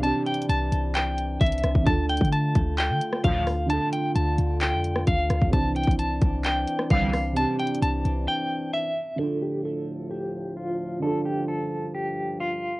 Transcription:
0.00 0.13 C2 loud
0.00 1.88 C3 medium
0.00 1.83 E3 medium
0.00 1.88 E3 medium
0.00 0.02 C4 medium
0.00 1.83 C4 medium
0.00 1.82 C4 medium
0.00 0.04 D4 medium
0.00 1.83 D4 medium
0.00 0.22 A5 loud
0.00 closed hi-hat medium
0.06 1.84 G4 medium
0.26 0.45 G5 medium
0.26 closed hi-hat soft
0.34 closed hi-hat medium
0.42 closed hi-hat medium
0.49 0.71 C2 loud
0.49 0.92 A5 medium
0.49 closed hi-hat medium
0.72 1.38 C2 loud
0.72 closed hi-hat medium
0.95 1.38 G5 medium
0.95 clap loud
0.95 closed hi-hat medium
1.18 closed hi-hat medium
1.41 1.63 C2 loud
1.41 1.84 E5 medium
1.41 kick loud
1.41 closed hi-hat medium
1.46 closed hi-hat medium
1.52 closed hi-hat medium
1.58 closed hi-hat medium
1.64 1.75 C2 loud
1.64 cross-stick medium
1.64 closed hi-hat medium
1.75 1.86 C2 loud
1.75 kick medium
1.83 2.20 D2 loud
1.83 3.64 D3 medium
1.83 5.49 D3 medium
1.83 5.49 A3 medium
1.83 3.65 D4 medium
1.83 5.49 F4 medium
1.83 2.05 A5 loud
1.83 kick loud
1.83 closed hi-hat medium
1.87 3.66 F4 medium
1.87 3.68 A4 medium
2.09 2.28 G5 medium
2.09 closed hi-hat medium
2.17 2.54 D3 loud
2.17 kick loud
2.17 closed hi-hat medium
2.25 closed hi-hat medium
2.32 2.76 A5 medium
2.32 closed hi-hat loud
2.55 2.91 D2 loud
2.55 kick loud
2.55 closed hi-hat medium
2.78 3.21 G5 medium
2.78 clap loud
2.78 closed hi-hat medium
2.90 3.01 D3 loud
3.01 closed hi-hat medium
3.13 cross-stick medium
3.24 3.43 D2 loud
3.24 3.79 D2 loud
3.24 3.43 A2 loud
3.24 3.43 F3 loud
3.24 3.67 F5 medium
3.24 kick loud
3.24 closed hi-hat medium
3.47 cross-stick medium
3.47 open hi-hat medium
3.66 5.47 D3 medium
3.66 5.49 D4 medium
3.66 3.88 A5 loud
3.66 closed hi-hat medium
3.71 5.50 F4 medium
3.71 5.51 A4 medium
3.93 4.11 G5 medium
3.93 closed hi-hat medium
4.16 4.38 D2 loud
4.16 4.59 A5 medium
4.16 closed hi-hat loud
4.38 4.74 D2 loud
4.38 closed hi-hat medium
4.61 5.05 G5 medium
4.61 clap loud
4.61 closed hi-hat medium
4.73 5.06 F2 loud
4.84 closed hi-hat medium
4.96 cross-stick medium
5.07 5.29 D2 loud
5.07 5.50 F5 medium
5.07 kick loud
5.07 closed hi-hat medium
5.30 5.41 D2 loud
5.30 cross-stick medium
5.30 closed hi-hat medium
5.42 5.53 D2 loud
5.42 kick medium
5.49 5.86 C2 loud
5.49 7.31 C3 medium
5.49 9.03 E3 medium
5.49 7.32 C4 medium
5.49 9.03 C4 medium
5.49 9.03 D4 medium
5.49 5.71 A5 loud
5.49 kick loud
5.49 closed hi-hat medium
5.54 7.34 E3 medium
5.54 7.33 D4 medium
5.76 5.95 G5 medium
5.76 closed hi-hat medium
5.84 6.20 C2 loud
5.84 kick loud
5.84 closed hi-hat medium
5.91 closed hi-hat medium
5.99 6.42 A5 medium
5.99 closed hi-hat medium
6.22 6.66 C2 loud
6.22 kick loud
6.22 closed hi-hat medium
6.44 6.88 G5 loud
6.44 clap loud
6.44 closed hi-hat medium
6.68 closed hi-hat medium
6.79 cross-stick medium
6.90 7.45 C2 loud
6.90 7.10 E2 loud
6.90 7.10 D3 loud
6.90 7.10 G3 loud
6.90 7.34 F5 medium
6.90 kick loud
6.90 closed hi-hat medium
7.13 cross-stick medium
7.13 open hi-hat medium
7.33 9.14 C3 medium
7.33 9.15 C4 medium
7.33 closed hi-hat medium
7.37 9.16 D4 medium
7.37 9.17 G4 medium
7.37 7.55 A5 loud
7.59 7.78 G5 medium
7.59 closed hi-hat soft
7.67 closed hi-hat medium
7.74 closed hi-hat medium
7.82 8.04 C2 loud
7.82 8.25 A5 medium
7.82 closed hi-hat loud
8.05 8.27 C2 loud
8.05 closed hi-hat medium
8.28 8.71 G5 medium
8.74 9.17 E5 medium
9.16 12.80 D2 medium
9.16 11.01 A2 medium
9.16 10.97 D3 medium
9.16 12.80 F3 medium
9.16 10.98 D4 medium
9.16 9.38 A4 loud
9.21 11.00 F4 medium
9.21 11.01 A4 medium
9.42 9.61 G4 medium
9.65 10.08 A4 medium
10.11 10.54 G4 medium
10.57 11.00 F4 medium
11.00 12.80 G2 medium
11.00 12.80 D3 medium
11.00 12.80 D4 medium
11.00 11.21 A4 loud
11.04 12.80 F4 medium
11.04 12.80 A4 medium
11.26 11.44 G4 medium
11.48 11.92 A4 medium
11.95 12.37 G4 medium
12.40 12.80 F4 medium

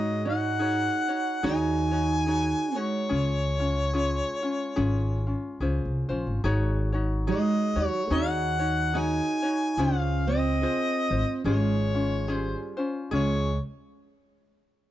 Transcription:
0.00 0.85 G#2 loud
0.00 0.23 G#3 medium
0.00 0.26 D#4 medium
0.00 0.25 F#4 medium
0.00 0.26 G#4 medium
0.00 0.24 C#5 medium
0.00 0.24 D#5 loud
0.25 1.40 D#4 medium
0.25 0.59 D#4 soft
0.25 0.60 F#4 medium
0.25 0.60 C#5 medium
0.29 1.42 F#5 loud
0.59 1.09 D#4 medium
0.59 1.08 F#4 medium
0.59 1.09 G#4 medium
0.59 1.07 C#5 medium
1.08 1.43 D#4 soft
1.08 1.43 F#4 soft
1.08 1.43 C#5 medium
1.43 2.52 D#2 loud
1.43 1.92 D#4 medium
1.43 2.76 D#4 loud
1.43 1.91 F#4 loud
1.43 1.92 G#4 medium
1.43 1.90 C#5 medium
1.43 2.79 G#5 loud
1.91 2.26 D#4 soft
1.91 2.27 F#4 medium
1.91 2.27 C#5 medium
2.26 2.76 D#4 medium
2.26 2.75 F#4 medium
2.26 2.76 G#4 medium
2.26 2.74 C#5 medium
2.75 5.61 G#3 medium
2.75 3.09 D#4 soft
2.75 3.10 F#4 medium
2.75 3.10 C#5 medium
2.75 5.62 C#5 loud
3.09 4.20 C#2 medium
3.09 3.59 C#4 medium
3.09 3.59 F4 medium
3.09 3.59 G#4 medium
3.60 3.93 C#4 soft
3.60 3.93 F4 medium
3.93 4.43 C#4 medium
3.93 4.42 F4 medium
3.93 4.43 G#4 medium
4.43 4.75 C#4 soft
4.43 4.76 F4 medium
4.76 5.32 G#1 loud
4.76 5.26 C#4 medium
4.76 5.25 F4 medium
4.76 5.26 G#4 medium
5.27 5.60 C#4 soft
5.27 5.61 F4 medium
5.60 5.83 C#2 medium
5.60 6.10 C#4 medium
5.60 6.09 F4 medium
5.60 6.10 G#4 medium
5.60 6.08 C5 medium
5.85 6.08 C2 medium
6.09 6.25 A#1 medium
6.09 6.44 C#4 soft
6.09 6.44 F4 medium
6.09 6.44 C5 medium
6.27 6.43 G#1 medium
6.44 7.30 G#1 loud
6.44 6.93 D#4 medium
6.44 6.93 F#4 loud
6.44 6.93 G#4 medium
6.44 6.91 C#5 loud
6.92 7.27 D#4 medium
6.92 7.27 F#4 medium
6.92 7.28 C#5 medium
7.27 7.86 G#3 medium
7.27 7.76 D#4 medium
7.27 7.75 F#4 medium
7.27 7.76 G#4 medium
7.27 7.75 C#5 medium
7.27 7.87 D#5 loud
7.76 7.88 D#2 medium
7.76 8.10 D#4 soft
7.76 8.10 F#4 medium
7.76 8.11 C#5 medium
7.86 8.10 F#3 medium
7.86 8.16 C#5 loud
8.10 9.19 D#2 loud
8.10 8.94 D#4 loud
8.10 8.60 D#4 medium
8.10 8.59 F#4 medium
8.10 8.60 G#4 medium
8.10 8.58 C#5 medium
8.10 9.00 F#5 loud
8.59 8.94 D#4 soft
8.59 8.94 F#4 medium
8.59 8.94 C#5 medium
8.94 9.77 D#4 medium
8.94 9.43 D#4 medium
8.94 9.42 F#4 medium
8.94 9.43 G#4 medium
8.94 9.41 C#5 medium
8.99 9.82 G#5 loud
9.42 9.78 D#4 soft
9.42 9.78 F#4 medium
9.42 9.78 C#5 medium
9.77 10.63 C#2 loud
9.77 10.27 C#4 medium
9.77 10.27 F4 medium
9.77 10.27 G#4 medium
9.77 10.26 C5 medium
9.77 10.28 F5 loud
10.27 11.41 C4 medium
10.27 10.62 F4 soft
10.27 10.62 C5 medium
10.27 11.42 D#5 loud
10.62 11.11 F4 medium
10.62 11.10 G#4 medium
10.62 11.10 C5 medium
11.10 11.22 G#1 medium
11.10 11.45 F4 soft
11.10 11.45 C5 medium
11.44 12.53 G#1 loud
11.44 12.30 G#3 medium
11.44 11.94 C#4 medium
11.44 11.93 F4 medium
11.44 11.94 G#4 medium
11.44 12.30 C#5 medium
11.95 12.28 C#4 soft
11.95 12.28 F4 medium
12.28 12.73 G3 medium
12.28 12.77 C#4 medium
12.28 12.77 F4 medium
12.28 12.77 G#4 medium
12.28 12.74 C5 medium
12.77 13.11 C#4 medium
12.77 13.12 F4 medium
12.77 13.12 C5 medium
13.11 13.57 C#2 medium
13.11 13.57 G#3 medium
13.11 13.51 C#4 medium
13.11 13.51 F4 medium
13.11 13.50 G#4 medium
13.11 13.58 C#5 medium

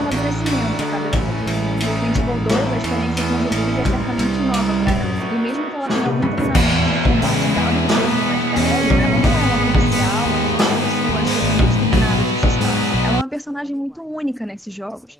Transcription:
0.00 0.11 A3 soft
0.00 0.12 D4 soft
0.00 0.12 F#4 medium
0.11 0.71 A1 medium
0.11 0.43 D3 medium
0.11 0.28 A3 medium
0.11 0.27 D4 medium
0.11 0.27 F#4 medium
0.11 ride medium
0.28 muted clean electric guitar stroke soft
0.44 0.77 D3 medium
0.44 0.78 A3 medium
0.44 0.79 D4 medium
0.44 0.80 F#4 medium
0.44 ride medium
0.78 1.11 D3 medium
0.78 1.09 D3 medium
0.78 0.98 A3 medium
0.78 0.96 D4 medium
0.78 0.95 F#4 medium
0.78 ride medium
0.96 1.13 A3 soft
0.96 1.12 D4 medium
0.96 1.11 F#4 medium
1.13 1.28 A1 medium
1.13 1.64 A2 medium
1.13 1.65 E3 medium
1.13 1.32 A3 medium
1.13 1.31 C#4 medium
1.13 1.29 E4 medium
1.13 kick medium
1.13 ride medium
1.31 1.81 A3 medium
1.31 1.82 C#4 medium
1.31 1.82 E4 medium
1.46 2.20 A1 medium
1.46 ride soft
1.80 2.49 A2 medium
1.80 2.14 E3 medium
1.80 2.15 A3 loud
1.80 2.15 C#4 medium
1.80 2.16 E4 medium
1.80 ride medium
2.15 2.32 E3 medium
2.15 2.32 A3 medium
2.15 2.32 C#4 medium
2.15 2.31 E4 medium
2.15 kick medium
2.15 ride soft
2.31 2.76 A1 medium
2.31 muted clean electric guitar stroke soft
2.49 snare loud
2.49 ride medium
2.66 2.82 A3 soft
2.66 2.83 C#4 soft
2.66 2.84 E4 medium
2.82 3.42 E2 medium
2.82 3.00 E3 medium
2.82 3.00 A3 medium
2.82 3.00 C#4 medium
2.82 2.99 E4 medium
2.82 ride medium
3.00 muted clean electric guitar stroke soft
3.17 3.83 A2 medium
3.17 3.50 E3 medium
3.17 3.51 A3 medium
3.17 3.52 C#4 medium
3.17 3.52 E4 medium
3.17 ride medium
3.51 3.81 A1 medium
3.51 3.83 E3 medium
3.51 3.70 A3 medium
3.51 3.69 C#4 medium
3.51 3.67 E4 medium
3.51 ride medium
3.68 3.84 A3 medium
3.68 3.84 C#4 medium
3.68 3.83 E4 medium
3.85 4.00 C2 medium
3.85 4.36 C3 medium
3.85 4.36 E3 medium
3.85 4.02 G3 medium
3.85 4.01 C4 medium
3.85 4.00 E4 medium
3.85 kick medium
3.85 ride medium
4.01 4.51 G3 medium
4.01 4.52 C4 medium
4.01 4.53 E4 medium
4.18 4.92 C2 medium
4.18 ride medium
4.52 5.18 C3 medium
4.52 4.83 E3 medium
4.52 4.85 G3 medium
4.52 4.86 C4 medium
4.52 4.86 E4 medium
4.52 ride medium
4.85 5.02 E3 medium
4.85 5.01 G3 medium
4.85 5.01 C4 medium
4.85 5.01 E4 medium
4.85 kick medium
4.85 ride medium
5.02 5.18 F#2 medium
5.02 muted clean electric guitar stroke soft
5.18 5.70 B2 medium
5.18 5.51 D#3 medium
5.18 5.37 A3 medium
5.18 5.36 B3 medium
5.18 5.34 F#4 medium
5.36 5.52 A3 soft
5.36 5.53 B3 medium
5.36 5.54 F#4 medium
5.52 5.69 D#3 medium
5.52 5.69 A3 medium
5.52 5.68 B3 medium
5.52 5.68 F#4 medium
5.69 muted clean electric guitar stroke soft
5.86 6.52 B2 medium
5.86 6.19 D#3 medium
5.86 6.20 A3 medium
5.86 6.20 B3 medium
5.86 6.21 F#4 medium
5.86 snare medium
6.05 high tom medium
6.20 6.52 D#3 medium
6.20 6.38 A3 medium
6.20 6.37 B3 medium
6.20 6.36 F#4 medium
6.20 mid tom medium
6.37 6.54 A3 medium
6.37 6.53 B3 medium
6.37 6.53 F#4 medium
6.37 floor tom medium
6.55 7.54 E2 medium
6.55 6.84 E2 loud
6.55 7.54 B2 medium
6.55 7.54 E3 medium
6.55 11.90 G#4 medium
6.55 9.22 E5 medium
6.55 13.21 B5 medium
6.55 kick loud
6.55 crash loud
7.05 kick medium
7.22 7.52 C#3 loud
7.22 7.85 G#3 medium
7.22 open hi-hat medium
7.55 7.85 E2 loud
7.55 9.23 E2 medium
7.55 9.22 B2 medium
7.55 9.22 E3 medium
7.88 8.57 B3 loud
7.88 snare loud
7.88 open hi-hat medium
8.56 8.71 E2 medium
8.56 9.25 C#4 loud
8.56 open hi-hat medium
8.90 9.20 B1 medium
8.90 kick medium
9.23 9.82 G#1 loud
9.23 10.22 G#2 medium
9.23 10.23 D#3 medium
9.23 10.23 G#3 loud
9.23 9.91 B3 loud
9.23 13.21 D#5 medium
9.23 kick loud
9.23 open hi-hat medium
9.75 kick medium
9.91 10.06 G#1 medium
9.91 10.07 B3 medium
9.91 open hi-hat medium
10.08 10.55 B3 medium
10.24 10.54 D#2 medium
10.24 11.91 G#2 medium
10.24 11.91 D#3 medium
10.24 11.90 G#3 medium
10.58 10.76 G#3 medium
10.58 snare loud
10.58 open hi-hat medium
10.74 11.25 B3 loud
11.09 11.23 D#2 loud
11.25 11.40 G#2 medium
11.25 11.73 B3 medium
11.25 open hi-hat medium
11.42 11.57 G#1 medium
11.59 11.74 A#1 medium
11.59 kick loud
11.92 12.22 B1 medium
11.92 12.91 B2 medium
11.92 12.92 F#3 loud
11.92 12.93 B3 medium
11.92 13.21 F#4 medium
11.92 kick loud
11.92 open hi-hat medium
12.43 kick medium
12.60 12.89 G#2 medium
12.60 13.21 B3 medium
12.60 open hi-hat medium
12.93 13.21 B1 medium
12.93 13.21 B2 medium
12.93 13.21 F#3 medium
12.93 13.21 B3 medium

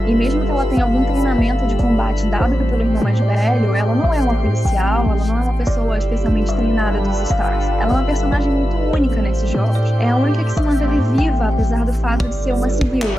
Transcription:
0.00 0.73 G1 loud
0.00 2.37 G3 medium
0.00 2.37 D4 medium
0.00 2.37 F4 medium
0.00 2.37 G4 medium
0.00 2.37 A4 medium
0.00 5.63 A4 medium
0.00 2.37 B4 medium
0.00 0.73 E5 medium
0.00 2.37 B5 medium
0.00 2.37 E6 medium
0.77 1.36 G1 loud
0.77 1.35 F5 medium
1.38 1.77 G1 loud
1.38 1.76 E5 medium
1.79 2.38 G1 loud
1.79 2.37 D5 medium
2.40 2.99 A1 loud
2.40 5.64 A3 medium
2.40 5.64 C4 medium
2.40 5.64 G4 medium
2.40 2.79 C5 loud
2.40 5.64 G5 medium
2.40 5.64 C6 loud
3.02 4.00 A2 loud
3.22 4.00 D5 medium
4.04 4.46 A1 loud
4.04 4.61 E5 loud
4.44 4.64 A2 loud
4.65 5.04 A1 loud
4.65 4.84 G5 medium
5.06 5.64 A1 loud
5.67 6.26 G1 loud
5.67 8.90 G3 medium
5.67 8.90 D4 medium
5.67 8.90 F4 medium
5.67 8.90 G4 medium
5.67 8.90 A4 medium
5.67 12.16 A4 medium
5.67 8.90 B4 medium
5.67 6.05 D5 loud
5.67 8.90 B5 medium
5.67 8.90 E6 medium
6.28 7.26 G1 loud
6.49 7.26 E5 medium
7.30 7.89 G1 loud
7.30 7.88 F5 medium
7.91 8.31 G1 loud
7.91 8.30 E5 medium
8.32 8.91 G1 loud
8.32 8.90 D5 medium
8.93 9.52 A1 loud
8.93 12.17 A3 medium
8.93 12.17 C4 medium
8.93 12.17 G4 medium
8.93 9.32 C5 loud
8.93 12.17 G5 medium
8.93 12.17 C6 loud
9.54 10.53 A2 loud
9.75 10.53 D5 medium
10.57 10.99 A1 loud
10.57 11.15 E5 loud
10.97 11.17 A2 loud
11.18 11.57 A1 loud
11.18 11.37 G5 medium
11.59 12.17 A1 loud
12.20 12.79 G1 loud
12.20 13.17 G3 medium
12.20 13.17 D4 medium
12.20 13.17 F4 medium
12.20 13.17 G4 medium
12.20 13.17 A4 medium
12.20 13.17 B4 medium
12.20 12.58 D5 loud
12.20 kick loud
12.81 13.17 G1 loud
12.81 kick medium
13.02 13.17 E5 medium
13.02 clap loud

